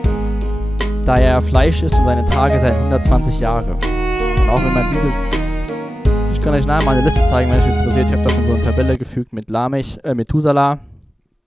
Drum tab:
RD |x-x-x-xxxxx-x-x-|x-x-x-xxx-x-x-x-|x-x-x-xxx-x-x-x-|
SD |----o-------o---|----o-------o---|----o-------o---|
BD |o-----o-o-o-----|o------o--------|o-----o-o-------|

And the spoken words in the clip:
da er Fleisch ist und seine Tage seien 120 Jahre. Und auch wenn man diese, ich kann euch nachher mal eine Liste zeigen, wenn euch interessiert, ich habe das in so eine Tabelle gefügt mit Lamech, äh, Methuselah,